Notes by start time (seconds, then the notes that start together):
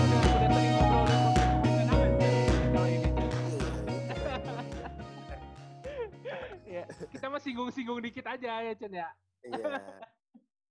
Already playing: B2 F#3 B3 C#4 D#4 A#4
0.07 A#3 D#4 F#4 A#4
0.23 B1 F#5, kick, snare, clap
0.36 B1, muted clean electric guitar stroke
0.49 B2 A#3 D#4 F#4 A#4 D#5, open hi-hat
0.64 muted clean electric guitar stroke
0.78 B1 G#5, muted clean electric guitar stroke, kick, closed hi-hat
0.92 A#3 D#4 F#4 A#4
1.07 B2 F#5, muted clean electric guitar stroke, clap, open hi-hat
1.21 muted clean electric guitar stroke
1.36 B1, muted clean electric guitar stroke, kick, snare, clap, closed hi-hat
1.49 muted clean electric guitar stroke
1.64 B2 A#3 D#4 F#4 A#4 D#5, open hi-hat
1.77 muted clean electric guitar stroke
1.91 B1 F#3 A#3 B3 C#4 D#4 F#4 A#4 B4 C#5, kick, closed hi-hat
2.05 muted clean electric guitar stroke
2.19 B2 A#3 D#4 F#4 A#4 B4, open hi-hat
2.33 A#3 D#4 F#4 A#4
2.48 B1, kick, snare, clap, closed hi-hat
2.61 B1, muted clean electric guitar stroke
2.74 B2 A#3 D#4 F#4 A#4, open hi-hat
2.89 muted clean electric guitar stroke
3.03 B1, muted clean electric guitar stroke, kick, closed hi-hat
3.17 A#3 D#4 F#4 A#4, snare
3.32 B2, muted clean electric guitar stroke, clap, open hi-hat
3.46 muted clean electric guitar stroke
3.60 B1, muted clean electric guitar stroke, kick, snare, clap, closed hi-hat
3.74 muted clean electric guitar stroke
3.87 B2 A#3 D#4 F#4 A#4, open hi-hat
3.91 C#5
4.01 muted clean electric guitar stroke
4.15 C#2 C#3 F3 G#3 A#3 C#4 D#4 F4 G#4 A#4 F5, kick, closed hi-hat
4.30 muted clean electric guitar stroke
4.43 C#3 G#3 C#4 D#4 F4 A#4 D#5, open hi-hat
4.57 G#3 C#4 F4 A#4
4.72 C#2 F5, kick, snare, clap
4.86 C#2, muted clean electric guitar stroke
4.99 C#3 G#3 C#4 D#4 F4 A#4 D#5, open hi-hat
5.14 muted clean electric guitar stroke
5.28 C#2 G5, muted clean electric guitar stroke, kick, closed hi-hat
5.42 G#3 C#4 F4 A#4
5.56 C#3 F5, muted clean electric guitar stroke, clap, open hi-hat
5.70 muted clean electric guitar stroke
5.84 C#2 F3 A#3 C#4 D#4 A#4, muted clean electric guitar stroke, kick, snare, clap, closed hi-hat
5.99 muted clean electric guitar stroke
6.12 C#3 G#3 C#4 F4 A#4, open hi-hat
6.26 muted clean electric guitar stroke
6.40 G#1 F3 A#3 C4 D#4 F4 G#4 C5 D#5, kick, closed hi-hat
6.55 muted clean electric guitar stroke
6.69 G#2 C4 F4 G#4 C5 G#5, open hi-hat
6.83 C4 F4 G#4 C5
6.97 G#1, kick, snare, clap, closed hi-hat
7.11 G#1, muted clean electric guitar stroke
7.25 G#2 C4 F4 G#4 C5, open hi-hat
7.39 muted clean electric guitar stroke
7.53 G#2, muted clean electric guitar stroke, kick, closed hi-hat
7.67 C4 F4 G#4 C5
7.81 G#2, muted clean electric guitar stroke, open hi-hat
7.95 muted clean electric guitar stroke
8.09 G#1, muted clean electric guitar stroke, kick, snare, clap
8.23 muted clean electric guitar stroke, high tom
8.37 G1 C4 F4 G#4 C5, mid tom
8.51 muted clean electric guitar stroke, floor tom